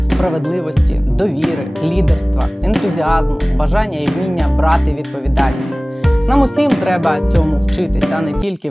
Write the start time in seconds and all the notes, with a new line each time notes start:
Already playing: A#1 C3 D4 A#4
0.10 C3, snare, closed hi-hat
0.44 C5
0.75 G1 G2, kick, closed hi-hat
1.10 A#2
1.42 G2, snare, closed hi-hat
1.75 G3, closed hi-hat
1.95 A#1
2.08 G2, kick, closed hi-hat
2.41 closed hi-hat
2.61 G1
2.73 G2, snare, closed hi-hat
3.06 D#1 A4
3.40 F1 F2, closed hi-hat
3.71 C3
4.06 F2, snare, closed hi-hat
4.39 C2 D4, closed hi-hat
4.72 C3, closed hi-hat
5.04 closed hi-hat
5.25 A#1
5.37 C3, snare, closed hi-hat
5.59 snare
5.72 C5
6.03 G1 G2 A#4, kick, closed hi-hat
6.37 A#2
6.56 D5
6.70 G2, snare, closed hi-hat
7.03 G3 A#4, closed hi-hat
7.23 A#1
7.35 G2, kick, closed hi-hat
7.68 closed hi-hat
7.89 G1
8.01 G2 D5, snare, closed hi-hat
8.34 D#1 A4